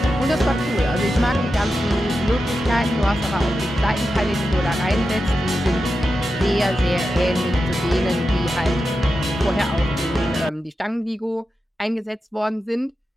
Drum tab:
CC |----------------|x---------------|----------------|----------------|
HH |--o---o---o-----|--x---x---x---x-|--x---x---x---x-|--x---x---x---x-|
SD |----o-------o---|-o--o-------o---|----o-------o---|-o--o-------o---|
FT |--------------o-|----------------|----------------|----------------|
BD |o---o---o---o---|o---o---o---o---|o---o---o---o---|o---o---o---o---|

CC |----------------|----------------|----------------|
HH |--x---x---x---x-|--x---x---x---x-|--x---x---x---x-|
SD |----o-------o---|----o-------o---|----o-------o---|
FT |----------------|----------------|----------------|
BD |o---o---o---o---|o---o---o---o---|o---o---o---o---|